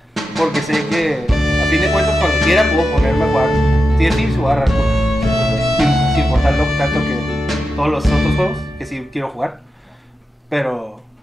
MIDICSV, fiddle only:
0, 0, Header, 1, 2, 480
1, 0, Start_track
1, 0, Key_signature, 2, "major"
1, 0, Tempo, 562852
1, 1098, Time_signature, 3, 2, 24, 8
1, 9073, End_track
2, 0, Start_track
2, 0, Title_t, "Fiddle"
2, 0, Program_c, 0, 110
2, 1099, Note_on_c, 0, 74, 85
2, 1580, Note_on_c, 0, 76, 91
2, 1593, Note_off_c, 0, 74, 0
2, 1881, Note_on_c, 0, 74, 94
2, 1894, Note_off_c, 0, 76, 0
2, 2363, Note_off_c, 0, 74, 0
2, 2367, Note_on_c, 0, 71, 77
2, 2543, Note_on_c, 0, 69, 82
2, 2556, Note_off_c, 0, 71, 0
2, 3502, Note_off_c, 0, 69, 0
2, 3992, Note_on_c, 0, 73, 78
2, 4434, Note_off_c, 0, 73, 0
2, 4465, Note_on_c, 0, 76, 90
2, 4748, Note_off_c, 0, 76, 0
2, 4768, Note_on_c, 0, 76, 91
2, 4944, Note_on_c, 0, 78, 96
2, 4957, Note_off_c, 0, 76, 0
2, 5244, Note_on_c, 0, 76, 84
2, 5257, Note_off_c, 0, 78, 0
2, 5415, Note_off_c, 0, 76, 0
2, 5420, Note_on_c, 0, 74, 78
2, 6347, Note_off_c, 0, 74, 0
2, 6858, Note_on_c, 0, 74, 73
2, 7144, Note_off_c, 0, 74, 0
2, 9073, End_track
0, 0, End_of_file